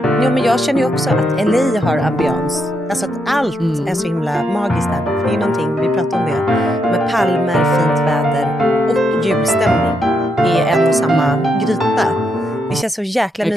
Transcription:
<<
  \new Staff \with { instrumentName = "Grand piano" } { \time 6/8 \key f \mixolydian \tempo 4. = 56 << { d''4. c''4. | a''2~ a''8 r8 | f''8. ees''16 d''16 c''16 bes'8 ees''8 g''8 | f''16 ees''16 f''16 g''16 f''16 ees''16 d''16 c''16 d''16 ees''16 f''16 g''16 |
f''8 c''8 d''16 e''16 f''8 g''8 f''16 d''16 | e''8 f''8 g''8 a''4. | } \\ { f'4. ees'8 d'8 c'8 | a'2~ a'8 r8 | f'4. g'4. | a'4. bes'4. |
a'4. d'8 e'8 f'8 | g'4. a'4. | } >> }
  \new Staff \with { instrumentName = "Grand piano" } { \clef bass \time 6/8 \key f \mixolydian << { a8 g8 f8 g8 a8 bes8 | c'16 d'16 ees'16 d'16 c'16 bes16 a8. g16 a16 bes16 | bes2. | c'8 d'8 c'8 bes4. |
a4. bes8 g8 a8 | c'2. | } \\ { d8 bes,8 c16 d16 ees8 f8 ees16 d16 | f2~ f8 r8 | r8 f,8 g,16 a,16 bes,8 c8 bes,16 g,16 | a,8 bes,8 c8 d4. |
c8. bes,16 a,16 g,16 f,8 bes,8 d8 | c16 bes,16 c16 d16 c16 bes,16 a,16 g,16 a,16 bes,16 c16 d16 | } >> }
>>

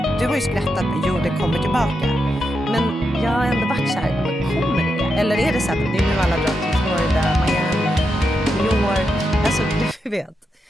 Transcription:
<<
  \new Staff \with { instrumentName = "Clean electric guitar" } { \time 4/4 \key gis \minor \tempo 4 = 121 dis''8 ais'8 gis'16 cis''16 b'8 cis''16 dis''8 gis'16 b'8 gis'16 b'16 | ais'16 b'16 gis'16 b'16 gis'16 gis'16 b'16 cis''8 dis''16 fis''8 b'8 b'16 fis''16 | dis''8 ais'8 gis'16 cis''16 b'8 cis''16 dis''8 gis'16 b'8 gis'16 b'16 | ais'16 b'16 gis'16 ais'16 fis'16 fis'16 b'16 cis''8 dis''16 fis''8 b'8 b'16 fis''16 |
dis''8 ais'8 gis'16 cis''16 b'8 cis''16 dis''8 gis'16 b'8 gis'16 b'16 | }
  \new Staff \with { instrumentName = "Clean electric guitar" } { \time 4/4 \key gis \minor << { fis'8 dis'4 b8 dis'4 fis'8 cis'16 dis'16 | r8 dis'4 b8 dis'4 gis'8 dis'8 | r8 cis'16 dis'8. b8 dis'2 | <gis b dis' fis'>8 dis'4 b8 dis'4 fis'8 dis'8 |
r8 dis'4 b8 dis'4 fis'8 dis'8 | } \\ { gis,4. gis4 dis4. | cis4. e4 gis,4. | cis4. e4 gis,8 b,8 ais,8 | gis,4. gis4 dis4. |
gis,4. gis4 dis4. | } >> }
  \new Staff \with { instrumentName = "Overdriven electric guitar" } { \time 4/4 \key gis \minor r1 | r1 | r1 | <gis, dis gis b dis'>8 <gis b dis'>8 <gis, dis gis b dis'>8 <gis b dis'>4 <gis b dis'>8 <dis gis b dis'>4 |
<gis, dis gis b dis'>8 <gis b dis'>8 <gis, dis gis b dis'>8 <gis b dis'>4 <gis b dis'>8 <dis gis b dis'>4 | }
  \new Staff \with { instrumentName = "Fingered electric bass" } { \clef bass \time 4/4 \key gis \minor fis,,8 r16 fis,,8. b,,16 r16 fis,,8 r16 fis,,8. gis,,16 r16 | cis,8. cis,8 r16 e,16 r16 cis,8. b,,8 r16 cis16 r16 | b,,8 r16 b,,8. e,16 r16 b,,8 r16 b,,8. cis,16 r16 | gis,,8. gis,,8 r16 b,,16 r16 gis,,8. fis,,8 r16 gis,16 r16 |
fis,,8 r16 fis,,8. b,,16 r16 fis,,8 r16 fis,,8. gis,,16 r16 | }
  \new DrumStaff \with { instrumentName = "Drums" } \drummode { \time 4/4 r4 r4 r4 r4 | r4 r4 r4 r4 | r4 r4 r4 r4 | <cymc bd>8 <bd cymr>8 <cymr sn>8 <bd cymr>8 cymr16 bd16 cymr16 bd16 <cymr sn>8 cymr8 |
<bd cymr>8 <bd cymr sn>8 <cymr sn>8 <bd cymr sn>8 <bd cymr>16 bd16 cymr16 bd16 <cymr sn>8 cymr8 | }
>>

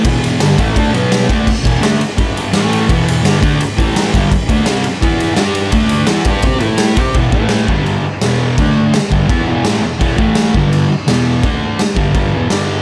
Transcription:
<<
  \new Staff \with { instrumentName = "Distorted electric guitar" } { \clef bass \time 4/4 \key e \minor \tempo 4 = 168 <e, b, e>4 <g, d g>8 <a, e a>8 <d a d'>8 <b, fis b>4 <d a d'>8 | r8 <e, b, e>8 <d a d'>8 r8 <g, d g>4 <a, e a>4 | <e, b, e>4 <g, d g>8 <d a d'>8 r8 <a, e a>4 <g, d g>8 | r8 <d a d'>8 <c g c'>8 r8 <e b e'>4 <g d' g'>4 |
<d a d'>4 <e b e'>8 <g d' g'>8 <c' g' c''>8 <a e' a'>4 <c' g' c''>8 | <e, b, e>8 <a, e a>4 <g, d g>4 r8 <e, b, e>4 | <d a d'>4 r8 <g, d g>8 <e b e'>8 <e, b, e>8 <a, e a>8 <e, b,>8 | <e, b, e>8 <a, e a>4 <g, d g>4 r8 <e, b, e>4 |
<d a d'>4 r8 <g, d g>8 <g, d g>8 <e, b, e>8 <g, d g>4 | }
  \new DrumStaff \with { instrumentName = "Drums" } \drummode { \time 4/4 <bd cymr>8 cymr8 <cymr sn>8 <bd cymr>8 <bd cymr>8 cymr8 <cymr sn>8 <bd cymr>8 | <cymc bd>8 <bd cymr>8 <cymr sn>8 cymr8 <bd cymr>8 cymr8 <cymr sn>8 cymr8 | <bd cymr>8 cymr8 <cymr sn>8 <bd cymr>8 cymr8 <bd cymr>8 <cymr sn>8 <bd cymr>8 | <bd cymr>8 <bd cymr>8 <cymr sn>8 cymr8 <bd cymr>8 cymr8 <cymr sn>8 cymr8 |
<bd cymr>8 cymr8 <cymr sn>8 <bd cymr>8 <bd cymr>8 cymr8 <cymr sn>8 <bd cymr>8 | <cymc bd>8 bd8 <cymc sn>8 bd8 cymc4 <cymc sn>4 | <cymc bd>4 <cymc sn>8 bd8 <cymc bd>4 <cymc sn>4 | <cymc bd>8 bd8 <cymc sn>8 bd8 cymc4 <cymc sn>4 |
<cymc bd>4 <cymc sn>8 bd8 <cymc bd>4 <cymc sn>4 | }
>>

